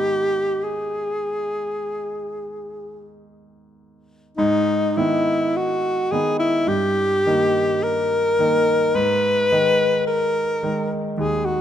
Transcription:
Already playing: grand piano G#2 D#3 B3 D#4, alto saxophone G4
0.64 alto saxophone G#4
4.37 grand piano G#2, alto saxophone D#4
4.97 grand piano D#3 B3 D#4, alto saxophone E4
5.57 alto saxophone F#4
6.12 grand piano D#3 B3 D#4, alto saxophone G#4
6.39 alto saxophone E4
6.67 grand piano G2, alto saxophone G4
7.26 grand piano D#3 A#3 D#4
7.83 alto saxophone A#4
8.39 grand piano D#3 A#3 D#4
8.95 grand piano G#2, alto saxophone B4
9.52 grand piano D#3 G#3 D#4
10.07 alto saxophone A#4
10.63 grand piano D#3 G#3 D#4
11.18 grand piano D#2, alto saxophone G#4
11.45 alto saxophone F#4

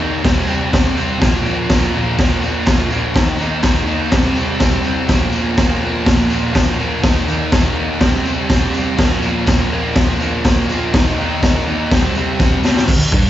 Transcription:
0.00 distorted electric guitar D#3 A#3 D#4
0.23 distorted electric guitar C3 G3 C4, kick, snare, crash
0.47 distorted electric guitar C3 G3 C4, tambourine
0.72 distorted electric guitar C3 G3 C4, kick, snare, tambourine, crash
0.96 distorted electric guitar C3 G3 C4, tambourine
1.20 distorted electric guitar A#2 F3 A#3, kick, snare, tambourine, crash
1.46 distorted electric guitar A#2 F3 A#3, tambourine
1.70 distorted electric guitar A#2 F3 A#3, kick, snare, tambourine, crash
1.94 distorted electric guitar A#2 F3 A#3
2.19 distorted electric guitar A#2 F3 A#3, kick, snare, crash
2.42 distorted electric guitar A#2 F3 A#3, tambourine
2.66 distorted electric guitar A#2 F3 A#3, kick, snare, tambourine, crash
2.90 distorted electric guitar A#2 F3 A#3, tambourine
3.14 distorted electric guitar D#3 A#3 D#4, kick, snare, tambourine, crash
3.38 distorted electric guitar D#3 A#3 D#4, tambourine
3.63 distorted electric guitar D#3 A#3 D#4, kick, snare, tambourine, crash
3.86 distorted electric guitar D#3 A#3 D#4, tambourine
4.12 distorted electric guitar C3 G3 C4, kick, snare, tambourine, crash
4.36 distorted electric guitar C3 G3 C4, tambourine
4.60 distorted electric guitar C3 G3 C4, kick, snare, tambourine, crash
4.84 distorted electric guitar C3 G3 C4, tambourine
5.08 distorted electric guitar A#2 F3, kick, snare, tambourine, crash
5.13 distorted electric guitar A#3
5.32 distorted electric guitar A#2 F3 A#3, tambourine
5.57 distorted electric guitar A#2 F3 A#3, kick, snare, tambourine, crash
5.83 distorted electric guitar A#2 F3 A#3
6.05 distorted electric guitar A#2 F3 A#3, kick, snare, crash
6.30 distorted electric guitar A#2 F3 A#3, tambourine
6.53 distorted electric guitar A#2 F3 A#3, kick, snare, tambourine, crash
6.78 distorted electric guitar A#2 F3 A#3, tambourine
7.02 distorted electric guitar D#3 A#3 D#4, kick, snare, tambourine, crash
7.27 distorted electric guitar D#3 A#3 D#4, tambourine
7.52 distorted electric guitar D#3 A#3 D#4, kick, snare, tambourine, crash
7.76 distorted electric guitar D#3 A#3 D#4
8.01 distorted electric guitar C3 G3 C4, kick, snare, crash
8.26 distorted electric guitar C3 G3 C4, tambourine
8.49 distorted electric guitar C3 G3 C4, kick, snare, tambourine, crash
8.73 distorted electric guitar C3 G3 C4, tambourine
8.97 distorted electric guitar A#2 F3 A#3, kick, snare, tambourine, crash
9.21 distorted electric guitar A#2 F3 A#3, tambourine
9.46 distorted electric guitar A#2 F3 A#3, kick, snare, tambourine, crash
9.71 distorted electric guitar A#2 F3 A#3
9.95 distorted electric guitar A#2 F3 A#3, kick, snare, crash
10.20 distorted electric guitar A#2 F3 A#3, tambourine
10.44 distorted electric guitar A#2 F3 A#3, kick, snare, tambourine, crash
10.69 distorted electric guitar A#2 F3 A#3, tambourine
10.94 distorted electric guitar D#3 A#3 D#4, kick, snare, tambourine, crash
11.19 distorted electric guitar D#3 A#3 D#4
11.43 distorted electric guitar D#3 A#3 D#4, kick, snare, tambourine, crash
11.67 distorted electric guitar D#3 A#3 D#4, tambourine
11.91 distorted electric guitar C3 G3 C4, kick, snare, tambourine, crash
12.15 distorted electric guitar C3 G3 C4, tambourine
12.40 distorted electric guitar C3 G3 C4, kick, snare, tambourine
12.63 distorted electric guitar C3 G3 C4, snare, tambourine
12.76 snare
12.88 kick, crash
13.12 distorted electric guitar G2, kick

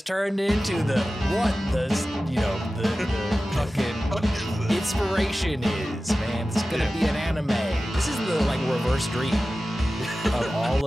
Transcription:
0.49 picked electric bass A1, distorted electric guitar A2 A3, kick, snare, floor tom
0.74 picked electric bass A1, distorted electric guitar A2, floor tom
0.96 picked electric bass B1, distorted electric guitar B2 B3, snare, floor tom
1.20 picked electric bass G2, distorted electric guitar G3 G4, kick, floor tom
1.44 kick, snare, floor tom
1.67 muted distorted electric guitar stroke, muted picked electric bass stroke, kick, floor tom
1.90 picked electric bass D2, distorted electric guitar D3 D4, snare, floor tom
2.14 muted distorted electric guitar stroke, muted picked electric bass stroke, floor tom
2.37 picked electric bass A1, distorted electric guitar A2 A3, kick, snare, floor tom
2.60 distorted electric guitar A2, floor tom
2.65 picked electric bass A1
2.84 picked electric bass B1, distorted electric guitar B2 B3, snare, floor tom
3.08 picked electric bass G2, distorted electric guitar G3 G4, kick, floor tom
3.31 kick, snare, floor tom
3.54 muted picked electric bass stroke, muted distorted electric guitar stroke, kick, floor tom
3.77 picked electric bass D2, distorted electric guitar D3 D4, snare, floor tom
4.01 muted distorted electric guitar stroke, muted picked electric bass stroke, kick, floor tom
4.23 picked electric bass A1, distorted electric guitar A2 A3, kick, snare, floor tom
4.47 picked electric bass A1, distorted electric guitar A2, floor tom
4.69 picked electric bass B1, distorted electric guitar B2 B3, snare, floor tom
4.93 picked electric bass G2, distorted electric guitar G3 G4, kick, floor tom
5.17 kick, snare, floor tom
5.39 muted distorted electric guitar stroke, muted picked electric bass stroke, kick, floor tom
5.62 picked electric bass D2, distorted electric guitar D3 D4, snare, floor tom
5.86 muted distorted electric guitar stroke, muted picked electric bass stroke, floor tom
6.08 picked electric bass A1, distorted electric guitar A2 A3, kick, snare, floor tom
6.32 picked electric bass A1, distorted electric guitar A2, floor tom
6.54 picked electric bass B1, distorted electric guitar B2 B3, snare, floor tom
6.79 picked electric bass G2, distorted electric guitar G3 G4, kick, floor tom
7.02 kick, snare, floor tom
7.25 muted distorted electric guitar stroke, muted picked electric bass stroke, kick, floor tom
7.49 picked electric bass G2, distorted electric guitar G3 G4, snare, floor tom
7.71 picked electric bass A1, distorted electric guitar A2 A3, kick, floor tom
7.93 picked electric bass A1, distorted electric guitar A2 E3, kick, crash
7.97 distorted electric guitar A3
8.17 distorted electric guitar A3
8.21 distorted electric guitar E3
8.38 picked electric bass A1, distorted electric guitar A2 E3, kick, snare, open hi-hat
8.44 distorted electric guitar A3
8.65 picked electric bass A1
8.85 picked electric bass A1, distorted electric guitar A2 E3, kick, open hi-hat
8.89 distorted electric guitar A3
9.09 picked electric bass E2, distorted electric guitar A3
9.13 distorted electric guitar E3
9.31 picked electric bass A1, distorted electric guitar A2 E3, kick, snare, open hi-hat
9.36 distorted electric guitar A3
9.55 picked electric bass A1, distorted electric guitar A3
9.59 distorted electric guitar E3
9.78 picked electric bass A1, distorted electric guitar A2 E3, kick, open hi-hat
9.82 distorted electric guitar A3
10.01 distorted electric guitar A3
10.06 distorted electric guitar E3
10.24 picked electric bass A1, distorted electric guitar A2 E3, kick, snare, open hi-hat
10.28 distorted electric guitar A3
10.51 picked electric bass A1
10.70 picked electric bass A1, distorted electric guitar A2 E3, kick, open hi-hat
10.74 distorted electric guitar A3

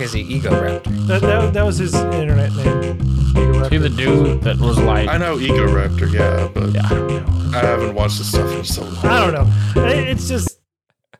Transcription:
0.14 upright bass F2, high conga
0.33 high conga
0.51 nylon-string guitar F4 G#4 C5, high conga, short guiro
0.68 short guiro
0.86 upright bass G#2, high conga, low conga, long guiro
1.22 upright bass F2, nylon-string guitar F4 G#4 C5, high conga, short guiro
1.40 high conga, short guiro
1.57 upright bass F2, high conga, long guiro
1.76 high conga
1.93 nylon-string guitar F4 G#4 C5, high conga, short guiro
2.12 short guiro
2.29 upright bass G#2, high conga, low conga, long guiro
2.64 upright bass F2, nylon-string guitar F4 G#4 C5, high conga, low conga, short guiro
2.82 short guiro
3.00 upright bass C2, high conga, long guiro
3.17 high conga
3.35 nylon-string guitar E4 G4 C5, high conga, short guiro
3.53 short guiro
3.71 upright bass E2, high conga, low conga, long guiro
4.06 upright bass C2, nylon-string guitar E4 G4 A#4, high conga, short guiro
4.25 short guiro
4.42 upright bass C2, high conga, low conga, long guiro
4.59 high conga
4.77 nylon-string guitar E4 G4 C5, high conga, short guiro
4.96 short guiro
5.13 upright bass E2, high conga, low conga, long guiro
5.49 upright bass C2, nylon-string guitar E4 G4 C5, high conga, low conga, short guiro
5.67 high conga, short guiro
5.84 upright bass F2, high conga, long guiro
6.02 high conga
6.19 nylon-string guitar F4 G#4 C5, high conga, short guiro
6.38 short guiro
6.56 upright bass G#2, high conga, low conga, long guiro
6.90 upright bass F2, nylon-string guitar F4 G#4 C5, high conga, short guiro
7.09 high conga, short guiro
7.27 upright bass F2, high conga, long guiro
7.45 high conga
7.62 nylon-string guitar F4 G#4 C5, high conga, short guiro
7.81 short guiro
7.98 upright bass G#2, high conga, low conga, long guiro
8.33 upright bass F2, nylon-string guitar F4 G#4 C5, high conga, short guiro
8.51 short guiro
8.69 upright bass F2, high conga, long guiro
9.04 nylon-string guitar F4 G#4 C5, high conga, short guiro
9.23 short guiro
9.40 upright bass G#2, high conga, low conga, long guiro
9.76 upright bass F2, nylon-string guitar F4 G#4 C5, high conga, short guiro
9.94 high conga, short guiro
10.11 upright bass F2, high conga, low conga, long guiro

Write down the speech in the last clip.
is he Egoraptor? That that, that was his internet name. Egoraptor. See the is what- dude that was like, I know Egoraptor, yeah, but yeah, I don't know. I haven't watched this stuff in so long. I don't know. It's just